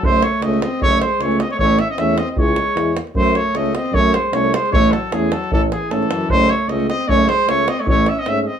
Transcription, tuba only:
X:1
M:2/4
L:1/8
Q:"Swing 16ths" 1/4=153
K:F#dor
V:1 name="Tuba" clef=bass
F,,,2 C,,2 | F,,,2 C,,2 | A,,,2 E,,2 | C,,2 E,,2 |
F,,2 C,,2 | F,,2 ^B,,,2 | A,,,2 E,,2 | A,,,2 G,, F,, |
F,,,2 C,,2 | F,,,2 C,,2 | A,,,2 G,,2 |]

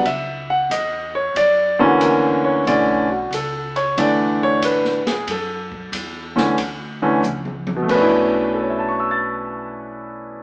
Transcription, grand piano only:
X:1
M:4/4
L:1/8
Q:"Swing" 1/4=92
K:Bm
V:1 name="Grand piano"
e f ^d c =d F ^A c | d F A c d c B ^G | A3 z4 z | z2 [Aceac'e'a']6 |]
V:2 name="Grand piano"
z4 z [D,E,^A,C]3 | [D,E,A,C] z3 [D,E,A,D]3 z | z3 [D,E,A,C] z [D,E,A,C] z2 | [B,,A,CDEB]8 |]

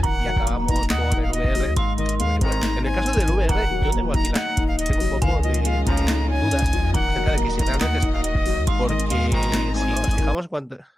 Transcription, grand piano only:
X:1
M:4/4
L:1/8
Q:1/4=139
K:Ebdor
V:1 name="Grand piano"
E, G, B, E e E2 G, | A,, E, A, C E C2 E, | E, G, B, E e E2 G, | E, F, A, D E D2 F, |
E, G, B, E e E2 G, | A,, E, A, C E C2 E, |]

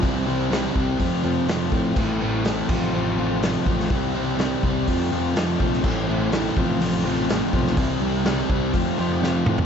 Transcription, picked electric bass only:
X:1
M:4/4
L:1/8
Q:1/4=124
K:Flyd
V:1 name="Picked electric bass" clef=bass
C,,3 C,, F,, F,,2 A,, | A,,,3 A,,,4 A,,, | C,,3 C,, F,, F,,2 _B,,, | A,,,3 A,,,4 B,,, |
C,,3 C,, F,, F,,2 A,, |]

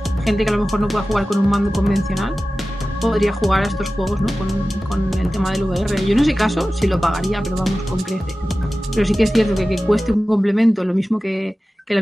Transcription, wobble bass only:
X:1
M:4/4
L:1/16
Q:"Swing 16ths" 1/4=142
K:Bbm
V:1 name="Wobble bass" clef=bass
B,,,3 F,,,3 F,,,4- F,,, z4 B,,, | B,,,3 F,,,3 F,,,4- F,,, B,,,4- B,,, | B,,,3 F,,,3 F,,,6 E,, z B,,, F,,, | B,,,3 F,,,3 F,,,4- F,,, B,,,4- B,,, |
B,,,3 F,,,3 F,,,4- F,,, z4 B,,, | B,,,3 F,,,3 F,,,4- F,,, B,,,4- B,,, |]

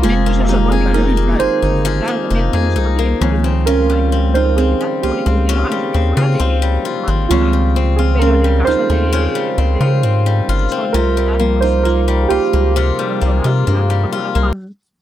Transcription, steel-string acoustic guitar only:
X:1
M:4/4
L:1/16
Q:1/4=66
K:Dblyd
V:1 name="Steel-string acoustic guitar"
[F,A] B, E A E B, A E [F,A] B, E A E B, D, C | [D,F] G, C F C G, F C [D,F] G, C F C G, F C | [D,F] G, C F C G, F C [D,F] G, C F C G, F C | [C,F] G, B, F B, G, F B, [C,F] G, B, F B, G, F B, |]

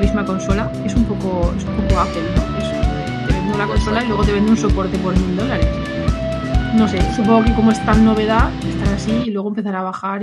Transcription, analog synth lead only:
X:1
M:4/4
L:1/8
Q:1/4=129
K:Dmix
V:1 name="Analog synth lead"
e6 z d- | d2 e2 f2 a b- | b3 z4 d- | d2 e2 f2 g g- |
g3 z4 d |]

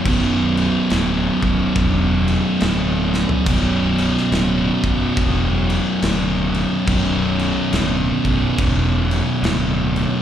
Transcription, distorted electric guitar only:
X:1
M:4/4
L:1/8
Q:"Swing" 1/4=70
K:Bm
V:1 name="Distorted electric guitar" clef=bass
[B,,,F,,B,,]8 | [B,,,F,,B,,]8 | [B,,,F,,B,,]8 |]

